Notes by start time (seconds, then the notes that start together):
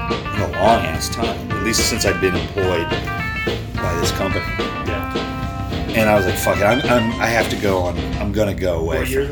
0.08 A1 F3 A#3, snare, open hi-hat
0.25 D4, muted upright bass stroke
0.34 G1 E4 F4, kick, open hi-hat
0.38 G3
0.53 F4, muted upright bass stroke
0.65 F1 G3 B3 F4 G4, snare, open hi-hat
0.82 G1 B3 F4
0.94 G1 D3, kick, open hi-hat
1.11 G1, kick
1.21 B1 G3 B3 F4, snare, open hi-hat
1.38 B3 F4, muted upright bass stroke
1.50 G1 G3 D4, kick, open hi-hat
1.78 D2 G3 B3 E4 F4, snare, open hi-hat
1.95 F4
2.06 D2 A2 G4, kick, open hi-hat
2.23 F2 G4, kick
2.34 E2 G2, snare, open hi-hat
2.50 muted upright bass stroke
2.58 F4
2.63 F1 F2 D#4, kick, open hi-hat
2.90 D#2 D#3 A3 C4 F4, snare, open hi-hat
3.06 F1 G4
3.17 F1 A2 A4, kick, open hi-hat
3.35 F1 A4, kick
3.46 B1 A#2, snare, open hi-hat
3.63 muted upright bass stroke
3.74 C2 C3 A#3, kick, open hi-hat
3.91 muted upright bass stroke
4.02 G2 E3 A#3 C4 E4, snare, open hi-hat
4.18 C4 D4 E4, muted upright bass stroke
4.31 G2 E4, kick, open hi-hat
4.47 A#2 E4, kick
4.59 A2 E3 A#3 C4 D4 E4, snare, open hi-hat
4.75 D4, muted upright bass stroke
4.87 E2 C3 C4, kick, open hi-hat
5.13 A#1 E3 A#3 C4 E4, snare, open hi-hat
5.30 C2 C4 E4
5.42 G2, kick, open hi-hat
5.59 C2, kick
5.69 E2 E3 A#3 C4 E4, snare
5.86 C4 E4, muted upright bass stroke, snare
5.98 C2 C3 E5, kick, closed hi-hat
6.16 G5, muted upright bass stroke, closed hi-hat
6.26 G2 E3 A#3 C4 E4, snare, closed hi-hat
6.43 C4 E4 G5, closed hi-hat
6.54 G2 A2 E5, kick, closed hi-hat
6.71 G5, muted upright bass stroke, closed hi-hat
6.83 C3 E3 A#3 C4 E4, snare, closed hi-hat
6.98 C4 E4 A#5, muted upright bass stroke, closed hi-hat
7.09 C2 C3 C6, kick, closed hi-hat
7.28 muted upright bass stroke, closed hi-hat
7.39 G2 E3 A#3 C4 E4, snare, closed hi-hat
7.55 C4 E4, closed hi-hat
7.67 G2 A2, kick, closed hi-hat
7.85 muted upright bass stroke, closed hi-hat
7.95 C3 E3 A#3 C4 E4, snare
8.12 C2 C3 E3 A#3 C4 E4, kick, crash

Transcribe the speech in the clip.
in a long ass time. At least since I'd been employed by this company. Yeah. And I was like, "Fuck it, I'm, I'm I have to go on. I'm gonna go away." What years?